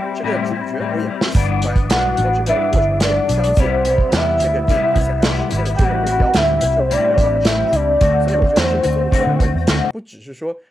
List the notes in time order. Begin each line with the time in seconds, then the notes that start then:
Already playing: G3 C4 E4 G5
0.23 A2 G3 C4 E4
0.50 G3 C4 E4
0.79 A2 G3 C4 E4
1.07 G3 C4 E4
1.21 snare
1.34 G1 G2 E3 B3 D4, kick, closed hi-hat
1.62 E3 B3 D4, closed hi-hat
1.76 kick, closed hi-hat
1.90 B1 G2 E3 B3 D4 F#5, snare, clap, closed hi-hat
2.17 A1 E3 B3 D4, closed hi-hat
2.46 G2 E3 B3 D4 E5, closed hi-hat
2.73 G1 E3 B3 D4, kick, closed hi-hat
3.00 G2 E3 B3 D4 D5, snare, clap, closed hi-hat
3.29 B1 E3 B3 D4, closed hi-hat
3.44 closed hi-hat
3.57 C2 C3 G3 B3 E4 C5, kick, closed hi-hat
3.85 G3 B3 E4, closed hi-hat
3.98 kick
4.12 E2 C3 G3 B3 E4, snare, clap, closed hi-hat
4.16 E5
4.40 D2 G3 B3 E4, closed hi-hat
4.68 C3 G3 B3 E4, kick, closed hi-hat
4.96 C2 G3 B3 E4, kick, closed hi-hat
5.22 C3 G3 B3 E4, snare, clap, closed hi-hat
5.51 G#1 G3 B3 E4, closed hi-hat
5.65 closed hi-hat
5.76 A1 G5, kick, closed hi-hat
5.80 A2 G3 C4 E4
5.84 F#5
6.06 G3 C4 E4, closed hi-hat
6.20 kick
6.33 D2 A2 G3 C4 E4 E5, snare, clap, closed hi-hat
6.61 C2 G3 C4 E4, closed hi-hat
6.79 C5
6.89 A2 G3 C4 E4 D5, closed hi-hat
7.17 A1 G3 C4 E4, kick, closed hi-hat
7.44 A2 G3 C4 E4 E5, snare, clap, closed hi-hat
7.71 C#2 G3 C4 E4, closed hi-hat
7.75 D5
8.00 D2 D3 A3 C4 F#4, kick, closed hi-hat
8.27 A3 C4 F#4, closed hi-hat
8.42 kick
8.55 E2 D3 A3 C4 F#4 C5, snare, clap, closed hi-hat
8.83 D2 A3 C4 F#4, closed hi-hat
9.11 D3 A3 C4 F#4, kick, closed hi-hat
9.27 D3
9.39 D2 A3 C4 F#4, kick, closed hi-hat
9.54 E2
9.67 D2 D3 A3 C4 F#4, snare, clap, closed hi-hat